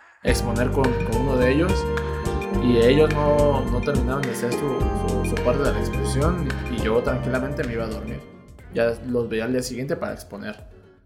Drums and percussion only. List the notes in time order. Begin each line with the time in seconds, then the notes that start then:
0.28 kick, claves, shaker
0.43 high conga
0.56 open hi-hat, shaker
0.72 shaker
0.84 finger snap, shaker
1.00 low conga, claves
1.12 open hi-hat, shaker
1.28 high conga, shaker
1.41 shaker
1.68 kick, open hi-hat, high conga, claves, shaker
1.85 shaker
1.97 finger snap, shaker
2.13 shaker
2.25 kick, open hi-hat, shaker
2.41 claves, shaker
2.54 shaker
2.69 high conga
2.82 open hi-hat, shaker
2.98 shaker
3.10 finger snap, claves, shaker
3.26 low conga
3.39 open hi-hat, shaker
3.54 high conga, shaker
3.67 shaker
3.83 claves
3.94 kick, open hi-hat, high conga, shaker
4.11 shaker
4.23 finger snap, shaker
4.40 shaker
4.52 open hi-hat, claves, shaker
4.68 shaker
4.80 kick, shaker
4.96 high conga
5.08 open hi-hat, shaker
5.24 claves, shaker
5.37 finger snap, shaker
5.53 low conga
5.65 open hi-hat, shaker
5.81 high conga, shaker
5.93 claves, shaker
6.21 kick, open hi-hat, high conga, shaker
6.38 shaker
6.50 finger snap, shaker
6.66 claves, shaker
6.78 kick, open hi-hat, shaker
6.94 shaker
7.07 shaker
7.22 high conga
7.35 open hi-hat, claves, shaker
7.51 shaker
7.63 finger snap, shaker
7.79 low conga, shaker
7.91 open hi-hat, shaker
8.07 high conga, claves, shaker
8.20 shaker
8.48 kick, open hi-hat, high conga, shaker
8.64 shaker
8.77 finger snap, claves, shaker
8.93 shaker
9.05 kick, open hi-hat, shaker
9.21 shaker